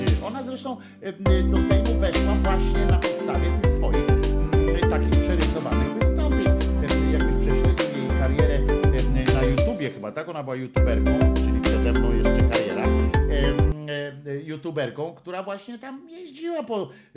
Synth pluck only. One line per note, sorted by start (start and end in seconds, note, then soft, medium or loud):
1.26 1.37 C5 loud
1.71 1.82 D5 medium
2.15 2.27 C5 medium
3.04 3.46 C5 loud
3.64 3.75 B4 loud
3.94 4.05 A4 medium
4.08 4.20 G4 medium
4.53 4.64 G4 medium
4.68 4.79 B4 medium
4.83 5.24 A4 loud
6.01 6.13 C5 loud
6.46 6.57 D5 medium
6.91 7.02 C5 medium
7.80 8.21 C5 medium
8.39 8.50 B4 loud
8.69 8.80 A4 medium
8.83 8.95 G4 medium
9.28 9.39 G4 medium
9.43 9.54 B4 medium
9.58 10.00 D5 loud
10.77 10.88 C5 loud
11.06 11.18 D5 medium
11.21 11.33 E5 medium
11.65 11.77 C5 medium
12.25 12.36 D5 medium
12.55 12.66 C5 medium
12.85 12.96 C5 medium
13.14 13.25 A4 loud
13.44 13.55 B4 medium
13.59 13.70 G4 medium